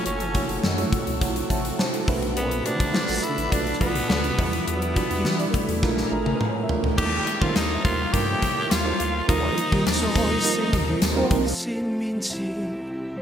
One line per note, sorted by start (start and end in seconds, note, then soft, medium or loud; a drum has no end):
0.00 0.23 A3 medium
0.00 0.23 E4 medium
0.00 0.23 F#4 medium
0.00 4.35 A4 medium
0.00 0.24 C#5 medium
0.00 4.34 F#5 medium
0.00 2.06 C#6 medium
0.00 2.06 E6 medium
0.06 0.38 F#1 loud
0.06 0.60 C#4 medium
0.06 closed hi-hat medium
0.20 closed hi-hat medium
0.34 0.67 A3 medium
0.34 0.67 E4 medium
0.34 0.67 F#4 medium
0.34 0.67 C#5 medium
0.34 kick medium
0.34 closed hi-hat medium
0.49 0.60 F#1 medium
0.49 closed hi-hat soft
0.64 0.85 F#2 loud
0.64 snare loud
0.77 1.10 A3 medium
0.77 1.10 E4 medium
0.77 1.10 F#4 medium
0.77 1.11 C#5 medium
0.77 closed hi-hat soft
0.93 kick medium
0.93 closed hi-hat medium
1.07 1.23 C#2 medium
1.07 closed hi-hat medium
1.21 1.43 B1 medium
1.21 1.43 A3 medium
1.21 1.43 E4 medium
1.21 1.43 F#4 medium
1.21 1.43 C#5 medium
1.21 kick medium
1.21 closed hi-hat medium
1.36 closed hi-hat soft
1.50 1.72 A1 medium
1.50 1.64 E5 medium
1.50 1.77 A5 medium
1.50 kick medium
1.50 closed hi-hat medium
1.65 1.79 A4 medium
1.65 1.78 F#5 medium
1.65 closed hi-hat medium
1.79 1.93 C#5 medium
1.79 1.93 F#5 medium
1.79 1.93 A5 medium
1.79 snare loud
1.94 2.21 A4 soft
1.94 2.21 F#5 medium
1.94 closed hi-hat soft
2.08 2.62 B1 loud
2.08 2.91 B2 medium
2.08 2.54 A3 medium
2.08 2.54 D4 medium
2.08 2.54 F#4 medium
2.08 2.54 B4 loud
2.08 2.35 E5 medium
2.08 5.79 B5 medium
2.08 6.94 D6 medium
2.08 kick loud
2.08 open hi-hat medium
2.22 closed hi-hat medium
2.37 2.67 B3 medium
2.37 closed hi-hat medium
2.51 closed hi-hat medium
2.65 2.98 A3 medium
2.65 2.98 D4 medium
2.65 3.25 D4 loud
2.65 2.98 F#4 medium
2.65 2.98 B4 medium
2.65 closed hi-hat medium
2.80 2.91 B1 medium
2.80 kick medium
2.80 closed hi-hat medium
2.94 snare loud
3.08 3.20 A1 medium
3.08 3.41 A3 medium
3.08 3.41 D4 medium
3.08 3.41 F#4 medium
3.08 3.42 B4 medium
3.08 closed hi-hat soft
3.23 3.54 E4 loud
3.23 closed hi-hat medium
3.38 3.49 A1 medium
3.38 closed hi-hat medium
3.52 3.74 B1 medium
3.52 3.73 A3 medium
3.52 3.74 D4 medium
3.52 3.80 D4 loud
3.52 3.74 F#4 medium
3.52 3.74 D5 medium
3.52 kick medium
3.52 closed hi-hat medium
3.67 closed hi-hat soft
3.80 4.03 B1 medium
3.80 4.24 A3 medium
3.80 4.63 B3 loud
3.80 4.24 D4 medium
3.80 4.24 F#4 medium
3.80 4.25 B4 medium
3.80 kick medium
3.80 closed hi-hat medium
3.95 closed hi-hat medium
4.10 4.31 D2 loud
4.10 snare loud
4.24 closed hi-hat soft
4.38 4.60 E2 medium
4.38 5.21 E3 medium
4.38 4.85 G3 medium
4.38 5.81 G3 medium
4.38 4.85 D4 medium
4.38 4.85 E4 medium
4.38 4.85 B4 medium
4.38 5.81 E5 medium
4.38 kick loud
4.38 open hi-hat medium
4.53 closed hi-hat medium
4.68 5.00 E2 loud
4.68 5.79 B3 medium
4.68 closed hi-hat medium
4.82 closed hi-hat medium
4.96 5.29 G3 medium
4.96 5.29 D4 medium
4.96 5.29 E4 medium
4.96 5.29 F#4 medium
4.96 kick medium
4.96 closed hi-hat medium
5.11 5.27 E2 medium
5.11 closed hi-hat medium
5.25 5.47 E3 loud
5.25 snare loud
5.39 5.72 G3 medium
5.39 5.72 D4 medium
5.39 5.72 E4 medium
5.39 5.72 D5 medium
5.39 closed hi-hat soft
5.54 kick loud
5.54 closed hi-hat medium
5.69 5.84 E2 medium
5.69 closed hi-hat medium
5.82 6.05 A#1 loud
5.82 6.65 A#2 medium
5.82 6.04 G#3 medium
5.82 6.05 D4 medium
5.82 6.05 F4 medium
5.82 6.97 G#4 medium
5.82 6.05 A#4 medium
5.82 6.97 F5 medium
5.82 6.97 A#5 medium
5.82 kick loud
5.82 snare medium
5.97 snare medium
6.11 6.33 G#1 medium
6.11 6.55 G#3 medium
6.11 6.55 D4 medium
6.11 6.55 F4 medium
6.11 6.55 A#4 medium
6.26 high tom medium
6.41 mid tom medium
6.69 6.91 D2 medium
6.69 6.91 G#3 medium
6.69 6.91 D4 medium
6.69 6.91 F4 medium
6.69 6.91 A#4 medium
6.69 floor tom medium
6.84 floor tom medium
6.98 7.20 D#2 loud
6.98 7.81 D#3 medium
6.98 7.30 G3 medium
6.98 7.30 A#3 medium
6.98 7.31 D#4 medium
6.98 7.31 F4 medium
6.98 7.43 G4 loud
6.98 7.31 A#4 medium
6.98 7.38 G5 loud
6.98 kick loud
6.98 crash loud
7.27 closed hi-hat medium
7.41 7.52 D#3 loud
7.41 7.74 G3 medium
7.41 7.74 A#3 medium
7.41 7.74 D#4 medium
7.41 7.74 F4 medium
7.41 7.58 F4 loud
7.41 7.74 C5 medium
7.41 7.56 F5 medium
7.41 kick loud
7.56 7.78 D#2 loud
7.56 7.84 D#4 medium
7.56 7.85 D#5 medium
7.56 snare loud
7.56 closed hi-hat medium
7.56 tambourine medium
7.84 8.06 D#2 medium
7.84 8.06 G3 medium
7.84 8.06 A#3 medium
7.84 8.06 D#4 medium
7.84 8.15 F4 loud
7.84 8.06 F4 medium
7.84 8.07 A#4 medium
7.84 8.11 F5 medium
7.84 kick loud
7.84 closed hi-hat medium
8.13 8.35 G2 loud
8.13 8.67 G3 medium
8.13 8.67 A#3 medium
8.13 8.68 D#4 medium
8.13 8.68 F4 medium
8.13 8.73 G4 loud
8.13 8.68 A#4 medium
8.13 8.71 G5 loud
8.13 kick loud
8.13 closed hi-hat medium
8.42 kick medium
8.42 closed hi-hat medium
8.71 8.93 D#2 loud
8.71 9.28 F4 loud
8.71 9.29 F5 medium
8.71 snare loud
8.71 closed hi-hat loud
8.71 tambourine medium
8.85 9.18 G3 medium
8.85 9.18 A#3 medium
8.85 9.18 D#4 medium
8.85 9.18 F4 medium
8.85 9.18 C5 medium
9.00 9.22 D2 medium
9.00 closed hi-hat medium
9.28 9.51 D#2 loud
9.28 10.11 D#3 medium
9.28 9.61 G3 medium
9.28 9.61 A#3 medium
9.28 9.61 D#4 medium
9.28 9.83 D#4 loud
9.28 9.61 F4 medium
9.28 9.62 A#4 medium
9.28 9.82 D#5 medium
9.28 kick loud
9.28 closed hi-hat medium
9.58 closed hi-hat medium
9.71 9.83 D#3 loud
9.71 10.04 G3 medium
9.71 10.04 A#3 medium
9.71 10.05 D#4 medium
9.71 10.05 F4 medium
9.71 10.05 A#4 medium
9.71 kick loud
9.86 10.08 D#2 medium
9.86 11.27 D#4 medium
9.86 11.27 D#5 medium
9.86 snare loud
9.86 closed hi-hat medium
9.86 tambourine medium
10.15 10.37 D#2 medium
10.15 10.37 G3 medium
10.15 10.37 A#3 medium
10.15 10.37 D#4 medium
10.15 10.37 F4 medium
10.15 10.38 C5 medium
10.15 kick loud
10.15 closed hi-hat medium
10.44 10.98 G3 medium
10.44 10.98 A#3 medium
10.44 10.98 D#4 medium
10.44 10.99 F4 medium
10.44 10.99 A#4 medium
10.44 closed hi-hat medium
10.73 10.95 D#2 loud
10.73 kick medium
10.73 closed hi-hat medium
11.02 11.24 D#2 loud
11.02 snare loud
11.02 closed hi-hat loud
11.02 tambourine medium
11.16 11.29 G3 medium
11.16 11.29 A#3 medium
11.16 11.30 D#4 medium
11.16 11.31 F4 medium
11.16 11.31 A#4 loud
11.31 11.55 C2 loud
11.31 11.55 C3 medium
11.31 11.55 G3 medium
11.31 11.55 A#3 medium
11.31 11.55 C4 medium
11.31 11.55 D#4 medium
11.31 11.55 A#4 loud
11.31 kick loud
11.31 closed hi-hat medium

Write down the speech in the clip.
个可能，和你亦是最后那对变更。唯愿在剩余光线面前，